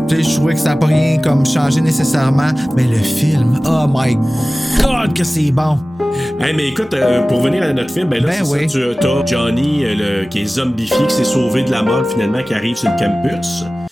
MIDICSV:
0, 0, Header, 1, 2, 480
1, 0, Start_track
1, 0, Tempo, 1027397
1, 430, Time_signature, 4, 2, 24, 8
1, 2354, Tempo, 998336
1, 3314, Tempo, 967742
1, 5714, Tempo, 991736
1, 6683, End_track
2, 0, Start_track
2, 0, Title_t, "Upright piano"
2, 0, Program_c, 0, 0
2, 0, Control_c, 0, 64, 127
2, 0, Note_on_c, 0, 46, 44
2, 0, Note_on_c, 0, 51, 38
2, 0, Note_on_c, 0, 58, 39
2, 0, Note_on_c, 0, 62, 37
2, 0, Note_on_c, 0, 79, 92
2, 102, Note_off_c, 0, 51, 0
2, 105, Note_off_c, 0, 62, 0
2, 106, Note_off_c, 0, 58, 0
2, 115, Note_on_c, 0, 58, 36
2, 117, Note_on_c, 0, 51, 36
2, 119, Note_on_c, 0, 62, 42
2, 256, Note_off_c, 0, 58, 0
2, 257, Note_off_c, 0, 51, 0
2, 258, Note_off_c, 0, 62, 0
2, 273, Note_on_c, 0, 51, 32
2, 276, Note_on_c, 0, 58, 36
2, 278, Note_on_c, 0, 62, 39
2, 416, Note_off_c, 0, 51, 0
2, 418, Note_off_c, 0, 58, 0
2, 419, Note_off_c, 0, 62, 0
2, 426, Note_on_c, 0, 75, 57
2, 431, Note_off_c, 0, 79, 0
2, 436, Note_on_c, 0, 48, 45
2, 439, Control_c, 0, 64, 0
2, 442, Note_off_c, 0, 46, 0
2, 536, Control_c, 0, 64, 127
2, 590, Note_off_c, 0, 48, 0
2, 600, Note_on_c, 0, 51, 31
2, 603, Note_on_c, 0, 60, 33
2, 605, Note_on_c, 0, 58, 29
2, 743, Note_off_c, 0, 51, 0
2, 744, Note_off_c, 0, 60, 0
2, 745, Note_off_c, 0, 58, 0
2, 763, Note_on_c, 0, 51, 32
2, 765, Note_on_c, 0, 58, 34
2, 771, Note_on_c, 0, 60, 33
2, 905, Note_off_c, 0, 51, 0
2, 906, Note_off_c, 0, 58, 0
2, 909, Note_off_c, 0, 60, 0
2, 926, Note_on_c, 0, 51, 31
2, 930, Note_on_c, 0, 58, 32
2, 932, Note_on_c, 0, 60, 36
2, 1066, Note_off_c, 0, 51, 0
2, 1068, Note_off_c, 0, 58, 0
2, 1069, Note_off_c, 0, 60, 0
2, 1089, Note_on_c, 0, 60, 34
2, 1093, Note_on_c, 0, 51, 30
2, 1093, Note_on_c, 0, 58, 30
2, 1228, Note_off_c, 0, 60, 0
2, 1230, Note_off_c, 0, 51, 0
2, 1230, Note_off_c, 0, 58, 0
2, 1253, Note_on_c, 0, 51, 31
2, 1257, Note_on_c, 0, 60, 33
2, 1259, Note_on_c, 0, 58, 32
2, 1390, Note_off_c, 0, 51, 0
2, 1392, Note_off_c, 0, 60, 0
2, 1393, Note_off_c, 0, 58, 0
2, 1402, Note_on_c, 0, 43, 32
2, 1555, Note_off_c, 0, 43, 0
2, 1563, Note_on_c, 0, 51, 29
2, 1566, Note_on_c, 0, 58, 28
2, 1569, Note_on_c, 0, 60, 32
2, 1704, Note_off_c, 0, 51, 0
2, 1706, Note_off_c, 0, 58, 0
2, 1707, Note_off_c, 0, 60, 0
2, 1721, Note_on_c, 0, 51, 28
2, 1724, Note_on_c, 0, 58, 28
2, 1730, Note_on_c, 0, 60, 28
2, 1864, Note_off_c, 0, 51, 0
2, 1865, Note_off_c, 0, 58, 0
2, 1868, Note_off_c, 0, 60, 0
2, 1882, Note_on_c, 0, 51, 29
2, 1884, Note_on_c, 0, 58, 29
2, 1887, Note_on_c, 0, 60, 32
2, 2024, Note_off_c, 0, 51, 0
2, 2025, Note_off_c, 0, 58, 0
2, 2027, Note_off_c, 0, 60, 0
2, 2044, Note_on_c, 0, 51, 30
2, 2044, Note_on_c, 0, 60, 31
2, 2048, Note_on_c, 0, 58, 27
2, 2116, Note_off_c, 0, 75, 0
2, 2186, Note_off_c, 0, 51, 0
2, 2186, Note_off_c, 0, 60, 0
2, 2188, Note_off_c, 0, 58, 0
2, 2202, Note_on_c, 0, 51, 29
2, 2204, Note_on_c, 0, 58, 29
2, 2205, Note_on_c, 0, 60, 30
2, 2340, Note_off_c, 0, 51, 0
2, 2341, Note_off_c, 0, 58, 0
2, 2342, Note_off_c, 0, 60, 0
2, 2355, Note_on_c, 0, 41, 46
2, 2360, Control_c, 0, 64, 0
2, 2438, Control_c, 0, 64, 127
2, 2814, Note_on_c, 0, 68, 73
2, 3305, Note_on_c, 0, 75, 94
2, 3309, Note_off_c, 0, 68, 0
2, 3310, Note_on_c, 0, 56, 42
2, 3313, Note_on_c, 0, 53, 42
2, 3315, Note_on_c, 0, 60, 48
2, 4258, Note_off_c, 0, 56, 0
2, 4260, Note_off_c, 0, 41, 0
2, 4260, Note_off_c, 0, 53, 0
2, 4260, Note_off_c, 0, 60, 0
2, 4275, Note_off_c, 0, 75, 0
2, 4278, Note_on_c, 0, 74, 76
2, 4287, Control_c, 0, 64, 0
2, 4292, Note_on_c, 0, 41, 58
2, 4366, Control_c, 0, 64, 127
2, 5237, Note_on_c, 0, 72, 102
2, 5239, Note_off_c, 0, 74, 0
2, 5244, Note_on_c, 0, 55, 55
2, 5245, Note_on_c, 0, 58, 51
2, 5246, Note_on_c, 0, 63, 54
2, 5709, Note_on_c, 0, 70, 85
2, 5714, Note_off_c, 0, 72, 0
2, 6182, Note_off_c, 0, 55, 0
2, 6183, Note_off_c, 0, 58, 0
2, 6183, Note_off_c, 0, 63, 0
2, 6186, Note_off_c, 0, 41, 0
2, 6190, Note_on_c, 0, 77, 100
2, 6196, Note_off_c, 0, 70, 0
2, 6198, Note_on_c, 0, 41, 58
2, 6206, Control_c, 0, 64, 0
2, 6279, Control_c, 0, 64, 127
2, 6683, Note_off_c, 0, 41, 0
2, 6683, Note_off_c, 0, 77, 0
2, 6683, End_track
0, 0, End_of_file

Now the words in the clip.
Tu sais, je trouvais que ça n'a pas rien comme changé nécessairement. Mais le film, oh my god, que c'est bon. Hey, mais écoute, euh, pour revenir à notre film, ben là, Ben c'est oui. ça, tu as Johnny euh, le- qui est zombifié, qui s'est sauvé de la morgue finalement, qui arrive sur le campus.